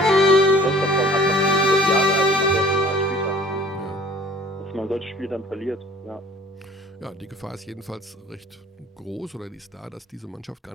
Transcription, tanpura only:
0.00 2.48 G2 medium
0.00 0.64 D3 medium
0.00 1.25 G3 medium
0.64 7.79 D3 medium
1.25 1.87 G3 medium
1.87 8.41 G3 medium
2.49 9.64 G2 medium

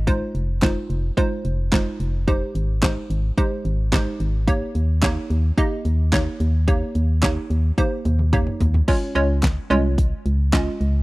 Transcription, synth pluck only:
0.07 0.37 G#3 medium
0.07 0.37 D#4 medium
0.07 0.37 F4 medium
0.07 0.37 C5 loud
0.62 0.92 G#3 medium
0.62 0.92 D#4 medium
0.62 0.92 F4 medium
0.62 0.92 C5 loud
1.17 1.47 G#3 loud
1.17 1.47 D#4 medium
1.17 1.47 F4 medium
1.17 1.47 C5 loud
1.72 2.02 G#3 medium
1.72 2.02 D#4 medium
1.72 2.03 F4 medium
1.72 2.03 C5 loud
2.27 2.57 G#3 medium
2.27 2.57 D#4 medium
2.27 2.58 G4 medium
2.27 2.58 C5 medium
2.83 3.13 G#3 medium
2.83 3.13 D#4 medium
2.83 3.13 G4 medium
2.83 3.13 C5 medium
3.38 3.68 G#3 medium
3.38 3.68 D#4 medium
3.38 3.68 G4 medium
3.38 3.68 C5 loud
3.93 4.23 G#3 medium
3.93 4.23 D#4 medium
3.93 4.23 G4 medium
3.93 4.23 C5 loud
4.47 4.78 A#3 medium
4.47 4.78 D#4 medium
4.47 4.78 G4 medium
4.47 4.78 C#5 loud
5.03 5.33 A#3 loud
5.03 5.33 D#4 medium
5.03 5.33 G4 medium
5.03 5.33 C#5 loud
5.57 5.88 A#3 loud
5.57 5.88 D#4 medium
5.57 5.88 G4 medium
5.57 5.88 D#5 loud
6.13 6.43 A#3 medium
6.13 6.43 D#4 medium
6.13 6.43 G4 medium
6.13 6.43 C#5 loud
6.68 6.98 A#3 medium
6.68 6.98 D#4 medium
6.68 6.98 G4 medium
6.68 6.98 C#5 medium
7.23 7.53 A#3 medium
7.23 7.53 D#4 medium
7.23 7.53 G4 medium
7.23 7.53 C#5 medium
7.78 8.08 A#3 medium
7.78 8.08 D#4 medium
7.78 8.08 G4 medium
7.78 8.08 C5 loud
8.33 8.63 A#3 medium
8.33 8.63 D#4 medium
8.33 8.63 G4 medium
8.33 8.63 C#5 loud
8.88 9.03 G#3 loud
8.88 9.03 C#4 medium
8.88 9.03 F4 medium
8.88 9.03 C#5 loud
9.15 9.45 G#3 medium
9.15 9.45 C#4 medium
9.15 9.45 F4 medium
9.15 9.46 C#5 medium
9.70 10.15 G#3 loud
9.70 10.15 C#4 medium
9.70 10.15 F4 medium
9.70 10.16 C#5 loud
10.53 10.98 G#3 loud
10.53 10.98 C#4 medium
10.53 10.98 F4 medium
10.53 10.98 D#5 loud

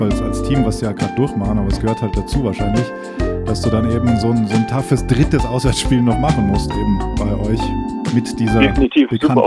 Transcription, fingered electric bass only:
0.12 0.73 G1 medium
0.83 muted fingered electric bass stroke soft
1.27 muted fingered electric bass stroke soft
1.44 1.82 A#1 medium
2.33 muted fingered electric bass stroke soft
2.59 2.74 F1 medium
3.21 4.20 F1 loud
4.36 muted fingered electric bass stroke soft
4.81 muted fingered electric bass stroke soft
4.98 5.35 F1 medium
5.86 muted fingered electric bass stroke soft
6.13 6.27 A1 medium
6.30 6.67 D2 loud
6.74 7.11 G#1 medium
7.18 7.79 G1 loud
7.89 muted fingered electric bass stroke soft
8.33 muted fingered electric bass stroke soft
8.50 8.85 A#1 loud

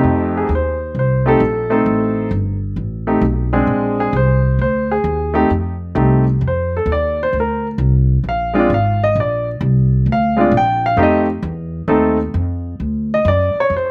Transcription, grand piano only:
0.00 0.46 F2 medium
0.00 0.46 A3 medium
0.00 0.47 C4 medium
0.00 0.47 D#4 medium
0.00 0.47 G4 medium
0.37 0.51 G#4 medium
0.55 0.95 C5 medium
0.99 1.27 C5 medium
1.26 1.39 A3 medium
1.26 1.39 C4 medium
1.26 1.40 D#4 medium
1.26 1.40 G4 medium
1.26 1.70 A4 medium
1.70 2.28 A3 medium
1.70 2.28 C4 medium
1.70 2.29 D#4 medium
1.70 2.29 A4 medium
3.07 3.21 A3 medium
3.07 3.21 C4 medium
3.07 3.21 D#4 medium
3.07 3.21 G4 medium
3.53 4.11 G#3 medium
3.53 4.11 C4 medium
3.53 4.11 D4 medium
3.53 3.99 G#4 medium
4.00 4.14 G#4 medium
4.16 4.58 C5 medium
4.61 4.90 C5 medium
4.91 5.33 G#4 medium
5.34 5.48 A3 medium
5.34 5.49 C4 medium
5.34 5.49 D#4 medium
5.34 5.49 G4 medium
5.95 6.23 A3 medium
5.95 6.23 C4 soft
5.95 6.24 D#4 soft
5.95 6.24 G4 medium
6.47 6.74 C5 medium
6.77 6.89 A4 medium
6.92 7.20 D5 medium
7.23 7.35 C5 medium
7.40 7.66 A#4 medium
8.29 8.56 F5 medium
8.54 8.68 G#3 medium
8.54 8.68 C4 medium
8.54 8.68 D4 medium
8.54 8.68 F4 medium
8.59 8.71 D5 medium
8.74 9.02 F5 medium
9.04 9.16 D#5 medium
9.20 9.48 D5 medium
10.12 10.39 F5 medium
10.37 10.50 G#3 medium
10.37 10.50 C4 medium
10.37 10.51 D4 medium
10.37 10.51 F4 medium
10.41 10.54 D5 medium
10.57 10.84 G5 medium
10.86 10.99 F5 medium
10.97 11.25 A3 medium
10.97 11.25 C4 medium
10.97 11.25 D#4 medium
10.97 11.26 G4 medium
11.03 11.20 D#5 medium
11.88 12.16 A3 medium
11.88 12.16 C4 medium
11.88 12.16 D#4 medium
11.88 12.17 A4 medium
13.14 13.27 D#5 medium
13.28 13.56 D5 medium
13.60 13.73 C#5 medium
13.76 13.91 C5 medium

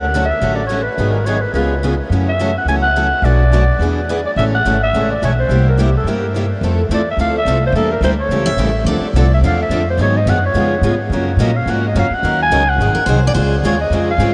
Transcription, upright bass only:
0.00 0.30 D2 medium
0.41 0.86 A1 medium
0.98 1.43 G#1 medium
1.54 1.99 C#2 medium
2.10 2.55 F#2 medium
2.65 3.11 C#2 medium
3.22 3.68 B1 medium
3.79 4.24 E2 medium
4.36 4.59 A1 loud
4.65 4.89 G#1 medium
4.93 5.17 A1 medium
5.22 5.45 B1 medium
5.49 5.94 C2 medium
6.04 6.49 G2 medium
6.61 6.89 F2 medium
6.89 7.16 E2 medium
7.17 7.45 D2 medium
7.45 7.72 C2 medium
7.72 8.00 E2 loud
8.01 8.29 D2 medium
8.29 8.56 C#2 medium
8.56 8.84 A1 medium
8.85 9.00 D2 medium
9.01 muted upright bass stroke soft
9.13 9.40 C2 medium
9.41 9.69 E2 medium
9.69 9.97 F2 medium
9.97 10.25 G#2 medium
10.26 10.53 F#2 medium
10.54 10.81 F2 medium
10.81 11.09 G#2 medium
11.10 11.36 F#2 medium
11.37 11.65 A#2 medium
11.66 11.94 G#2 medium
11.95 12.09 F#2 medium
12.10 muted upright bass stroke soft
12.23 12.50 D#2 medium
12.50 12.78 C#2 medium
12.78 12.94 G#1 medium
12.94 muted upright bass stroke soft
13.06 13.34 C2 medium
13.35 13.63 C#2 loud
13.63 13.89 D#2 medium
13.90 14.17 F2 medium
14.18 14.33 G#2 medium

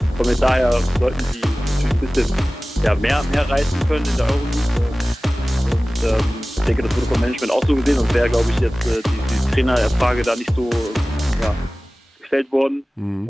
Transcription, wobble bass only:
0.00 0.36 F1 loud
0.38 0.59 F1 medium
0.62 1.07 F1 loud
1.09 1.31 F1 loud
1.57 1.89 G1 loud
1.91 2.26 F1 loud
2.28 2.50 F1 loud
2.76 3.08 G1 loud
3.10 3.32 F1 loud
3.34 3.69 F1 loud
3.71 3.80 F2 loud
3.81 4.17 A#1 loud
4.19 4.40 A#1 loud
4.43 4.88 A#1 medium
4.90 5.12 A#1 medium
5.38 5.70 C2 loud
5.72 6.07 A#1 loud
6.09 6.31 A#1 loud
6.57 6.78 G#1 loud
6.81 7.02 A#1 loud
7.04 7.26 A#1 loud
7.62 7.97 A#1 loud
8.00 8.21 A#1 loud
8.23 8.69 A#1 medium
8.71 8.93 A#1 loud
9.19 9.51 C2 loud
9.53 9.88 A#1 loud
9.90 10.12 A#1 loud
10.14 10.22 G#1 medium
10.95 11.41 D2 loud
11.43 11.65 F1 loud

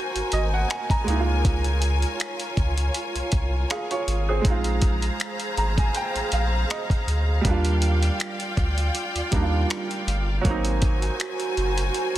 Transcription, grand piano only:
0.00 1.02 A#3 medium
0.00 1.03 C4 medium
0.00 1.05 D#4 medium
0.00 1.09 F#4 medium
0.33 0.52 D#5 medium
0.54 0.69 F#5 medium
0.71 0.89 G#5 medium
0.91 1.42 A#5 medium
1.04 4.02 G#3 medium
1.04 4.03 A#3 medium
1.10 3.67 D#4 medium
1.10 1.17 E4 medium
1.19 3.72 F4 medium
3.71 3.90 G#4 medium
3.71 3.90 F5 medium
3.91 4.27 F4 medium
3.91 4.26 C#5 medium
4.29 4.43 C4 medium
4.29 4.64 G#4 medium
4.42 7.39 G#3 medium
4.42 7.41 C4 medium
4.47 7.42 D#4 medium
4.47 7.44 F4 medium
5.58 5.77 A#5 medium
5.79 5.94 G#5 medium
5.96 6.30 G5 medium
6.33 6.68 F5 medium
6.71 7.41 D#5 medium
7.41 9.27 G3 medium
7.41 9.28 A#3 medium
7.47 9.30 D4 medium
7.47 9.31 F4 medium
9.31 10.44 G3 medium
9.31 10.43 A#3 medium
9.31 10.46 D4 soft
9.36 9.41 D#4 soft
9.42 10.50 F4 medium
10.41 12.17 F#3 medium
10.41 12.17 A#3 medium
10.47 12.17 C4 medium
10.47 12.17 D#4 medium

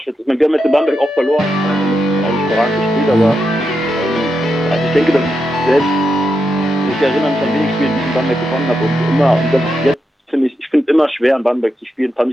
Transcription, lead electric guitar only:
0.58 0.86 E5 medium
0.87 1.41 D5 medium
1.42 1.67 D5 medium
1.69 2.24 B4 medium
2.24 3.02 A4 medium
3.33 3.73 G4 medium
3.73 3.84 F4 medium
9.36 9.64 E5 medium
9.64 9.94 D5 medium

